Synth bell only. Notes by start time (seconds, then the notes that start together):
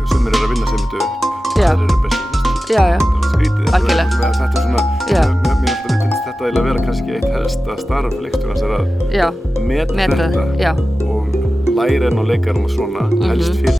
Already playing: C6
0.34 C#6
0.56 C6
1.00 A#5
1.45 C6
2.11 F6
2.34 E6
3.23 F6
3.89 G6
4.11 F6
4.56 E6
5.00 F6
5.67 G#6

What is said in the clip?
sömur eru að vinna sem þetta upp Já. aðrir eru bestir í fyrstu. Já, já. Þetta er svona skrítið. Þetta, þetta er svona, mér, mér, alltaf finnst þetta að vera kannski eitt helsta starf fyrir leikstjórnans er að já, meta, meta, þetta já, og læra enn á leikarana svona helst fyrir